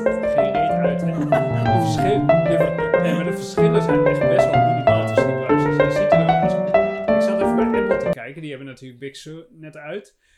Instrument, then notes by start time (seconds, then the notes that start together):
grand piano
Already playing: A3
0.06 C5
0.23 D5
0.38 G3 E5
0.55 F5
0.69 F3 D5
0.84 C5
1.02 E3
1.18 D3
1.32 C3 E5
1.50 A#2
1.66 A2 G5
1.98 C3 F5
2.16 D3
2.29 E3 E5
2.46 D5
2.60 C5
2.78 A#4
2.94 F3 C5
3.27 G3
3.57 E3 G#4
3.75 A4
3.89 D3 B4
4.06 C5
4.21 C3 D5
4.39 E5
4.53 B2 F5
4.87 A2 E5
5.17 C3 C5
5.49 D3 A4
5.66 A#4
5.80 C5
5.96 D5
6.12 E3 E5
6.29 F#5
6.42 F#3 D5
6.74 G3 E5
7.08 A3 D5
7.41 A#3 G4
7.58 A4
7.74 G3 A#4
7.91 C5
8.06 F3 D5